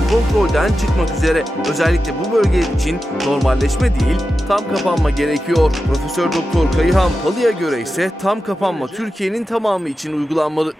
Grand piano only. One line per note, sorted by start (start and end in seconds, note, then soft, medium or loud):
0.00 0.28 G3 medium
0.00 0.29 C4 medium
0.00 0.29 D4 medium
0.00 0.30 F4 medium
0.00 0.30 A#4 medium
0.28 0.36 G3 medium
0.28 0.37 C4 medium
0.28 0.37 D4 medium
0.28 0.37 F4 medium
0.28 0.38 A#4 medium
0.37 0.84 G3 loud
0.37 0.85 C4 medium
0.37 0.86 D4 medium
0.37 0.86 F4 medium
0.37 0.87 A#4 loud
0.86 1.53 G3 medium
0.86 1.54 C4 medium
0.86 1.54 D4 medium
0.86 1.55 E4 medium
0.86 1.55 B4 medium
1.55 2.40 G3 medium
1.55 2.41 C4 medium
1.55 2.42 D4 medium
1.55 2.42 E4 medium
1.55 2.43 B4 medium
2.42 3.09 G3 medium
2.42 3.09 C4 medium
2.42 3.10 D4 medium
2.42 3.10 F4 medium
2.42 3.11 A4 medium
3.10 3.78 G3 medium
3.10 3.78 C4 medium
3.10 3.79 D4 medium
3.10 3.79 F4 medium
3.10 3.80 A4 medium
3.98 4.65 G3 medium
3.98 4.65 C4 medium
3.98 4.66 D4 medium
3.98 4.66 E4 medium
4.02 4.67 B4 medium
4.66 5.52 G3 medium
4.66 5.53 C4 medium
4.66 5.53 D4 medium
4.66 5.54 E4 medium
4.70 5.54 B4 medium
5.53 6.21 G3 medium
5.53 6.21 C4 medium
5.53 6.22 D4 medium
5.53 6.22 F4 medium
5.57 6.23 A#4 medium
6.23 6.50 G3 medium
6.23 6.51 C4 medium
6.23 6.51 D4 medium
6.23 6.51 F4 medium
6.23 6.52 A#4 medium
6.52 6.59 G3 medium
6.52 6.60 C4 medium
6.52 6.61 D4 medium
6.52 6.61 F4 medium
6.52 6.61 A#4 medium
6.61 6.88 G3 medium
6.61 6.89 C4 medium
6.61 6.90 D4 medium
6.61 6.92 F4 medium
6.61 6.93 A#4 loud
6.89 7.05 G3 medium
6.89 7.06 C4 medium
6.89 7.07 D4 medium
6.93 7.07 E4 medium
6.93 7.08 B4 medium